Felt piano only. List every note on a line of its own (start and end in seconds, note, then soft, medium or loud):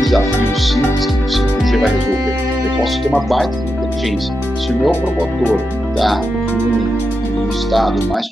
0.00 0.07 B3 medium
0.00 0.45 D4 medium
0.00 0.32 G4 medium
0.07 0.18 B3 medium
0.19 0.27 B3 loud
0.32 0.44 G4 loud
0.45 0.57 D4 medium
0.57 0.70 B3 medium
0.70 0.83 D4 loud
0.83 0.96 G4 medium
0.96 1.08 D4 medium
1.08 1.19 B3 medium
1.21 1.29 B3 medium
1.34 1.46 G4 loud
1.46 1.59 D4 medium
1.59 1.72 B3 medium
1.72 1.85 D4 medium
1.85 1.98 G4 medium
1.98 2.11 D4 medium
2.12 2.23 C4 medium
2.24 2.32 C4 medium
2.37 2.49 G4 medium
2.50 2.62 E4 medium
2.63 2.75 C4 medium
2.75 2.88 E4 medium
2.88 3.01 G4 medium
3.02 3.14 E4 medium
3.14 3.25 C4 medium
3.27 3.34 C4 medium
3.40 3.52 G4 medium
3.52 3.65 E4 medium
3.65 3.78 C4 medium
3.78 3.90 E4 medium
3.91 4.03 G4 medium
4.04 4.16 E4 medium
4.16 4.28 C4 medium
4.29 4.37 C4 medium
4.42 4.54 G4 medium
4.55 4.67 E4 medium
4.67 4.80 C4 medium
4.80 4.93 E4 medium
4.93 5.06 G4 medium
5.06 5.18 E4 medium
5.19 5.30 C4 medium
5.31 5.39 C4 medium
5.44 5.57 G4 medium
5.57 5.70 E4 medium
5.70 5.83 C4 medium
5.83 5.96 E4 medium
5.96 6.08 G4 medium
6.09 6.21 E4 medium
6.22 6.33 A#3 medium
6.34 6.42 A#3 medium
6.47 6.60 F4 medium
6.60 6.73 D4 medium
6.73 6.85 A#3 medium
6.85 6.98 D4 medium
6.98 7.11 F4 medium
7.11 7.24 D4 medium
7.24 7.35 A#3 medium
7.37 7.44 A#3 medium
7.50 7.62 F4 medium
7.63 7.75 D4 medium
7.76 7.88 A#3 medium
7.88 8.01 D4 medium
8.01 8.14 F4 medium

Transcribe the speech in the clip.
desafios simples que o 5G vai resolver. Eu posso ter uma parte de inteligência. Se o meu promotor está num, num estado mais